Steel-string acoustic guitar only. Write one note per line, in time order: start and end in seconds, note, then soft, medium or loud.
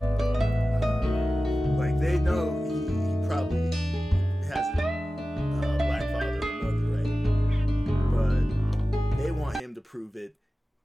0.00 0.35 E2 medium
0.00 0.99 G#3 medium
0.00 0.18 B3 medium
0.00 0.99 G#4 medium
0.18 1.03 B3 medium
0.40 0.81 G#2 medium
0.82 1.01 A2 medium
1.02 1.60 B2 medium
1.02 3.49 D#3 medium
1.02 2.27 A3 medium
1.02 2.06 D#4 medium
1.02 1.44 F#4 medium
1.45 3.49 F#4 medium
1.65 2.23 B2 medium
2.08 2.68 D#4 medium
2.28 2.85 B2 medium
2.28 2.88 A3 medium
2.70 3.29 D#4 medium
2.88 3.47 B2 medium
2.88 3.48 A3 medium
3.30 3.48 D#4 medium
3.50 4.09 E2 medium
3.50 3.72 B3 medium
3.72 4.54 D4 soft
3.93 6.03 G#4 medium
4.13 4.71 E2 medium
4.55 5.17 D4 medium
4.75 5.33 E2 medium
4.75 5.37 G#3 medium
5.18 5.79 D4 medium
5.37 5.95 E2 medium
5.37 6.03 G#3 medium
5.79 6.00 D4 medium
6.00 6.58 E2 medium
6.00 6.41 D4 medium
6.42 7.04 D4 medium
6.61 7.20 E2 medium
7.05 7.68 D4 medium
7.24 7.82 E2 medium
7.24 7.88 G#3 medium
7.68 8.30 D4 medium
7.87 8.45 E2 medium
7.87 8.54 G#3 medium
8.30 8.50 D4 medium
8.50 9.07 E2 medium
8.50 9.54 D4 medium
8.93 9.60 G#4 medium
9.12 9.60 E2 medium
9.55 9.60 D4 medium